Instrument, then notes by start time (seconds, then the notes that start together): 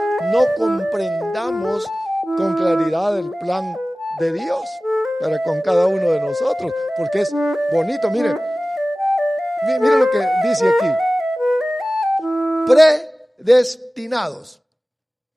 flute
0.00 G#4
0.19 E5
0.40 D5
0.59 E4
0.79 D5
1.01 E5
1.21 G#4
1.42 F4
1.65 A4
1.85 A5
2.06 G5
2.25 E4
3.11 F4
3.33 F5
3.54 G#5
3.75 B4
3.97 A5
4.18 B4
4.39 G#5
4.62 F5
4.82 A4
5.05 C5
5.26 E5
5.47 D5
5.65 A4
5.86 D5
6.07 E5
6.27 C5
6.47 F5
6.68 C5
6.89 E5
7.09 D5
7.31 D4
7.54 D5
7.75 F5
7.96 E5
8.17 D4
8.37 E5
8.57 F5
8.77 D5
8.98 G5
9.18 D5
9.39 F5
9.58 E5
9.80 A4
10.01 C5
10.20 F#5
10.42 E5
10.59 A#4
10.80 E5
11.00 F#5
11.20 E5
11.38 B4
11.61 D#5
11.81 A5
12.03 G5
12.21 E4